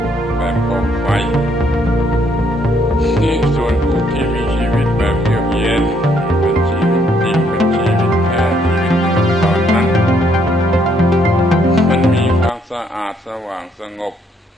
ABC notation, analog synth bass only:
X:1
M:4/4
L:1/8
Q:1/4=115
K:Bblyd
V:1 name="Analog synth bass" clef=bass
B,,, B,,, B,, D,, A,, D, D,, B,,, | B,,, B,,, B,, D,, A,, D, D,, B,,, | B,,, B,,, B,, D,, A,, B,,, B,,, D, | F,, F,, F, A,, E, A, A,, F,, |
F,, F,, F, A,, E, A, A,, F,, | F,, F,, F, A,, E, A, A,, F,, |]